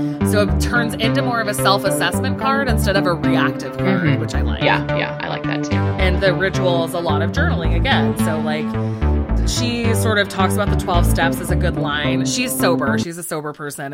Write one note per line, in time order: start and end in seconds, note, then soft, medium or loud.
0.00 0.13 D3 medium
0.21 0.40 G2 loud
0.48 0.68 D2 medium
0.76 0.87 D3 medium
1.03 1.30 C3 loud
1.58 1.78 C3 medium
1.86 2.05 D3 medium
2.14 2.33 G2 medium
2.41 2.60 A3 medium
2.69 2.88 D2 medium
2.96 3.08 D3 medium
3.24 3.50 C3 loud
3.79 3.98 C3 medium
4.06 4.25 A2 medium
4.34 4.53 D2 medium
4.61 4.80 D3 loud
4.89 5.00 D3 loud
5.44 5.63 D3 medium
5.71 5.91 G2 loud
5.99 6.18 D2 medium
6.26 6.38 D3 medium
6.54 6.80 C3 loud
7.09 7.28 G2 medium
7.36 7.56 E2 medium
7.64 7.83 A1 medium
7.91 8.11 A2 loud
8.19 8.31 A2 loud
8.74 8.93 A2 medium
9.02 9.21 D2 loud
9.29 9.48 A1 medium
9.57 9.68 A2 medium
9.84 10.10 G2 loud
10.39 10.59 G2 medium
10.67 10.78 D2 medium
10.94 11.13 A1 loud
11.22 11.33 C3 medium
11.49 11.69 D2 medium
11.77 11.88 D3 medium
12.04 12.31 C3 medium
12.59 12.79 C3 medium
12.87 13.04 A2 medium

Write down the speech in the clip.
So it turns into more of a self assessment card instead of a reactive card, which I like. Mm-hmm. Yeah, yeah, I like that too. And the ritual is a lot of journaling again. So, like, she sort of talks about the 12 steps as a good line. She's sober. She's a sober person.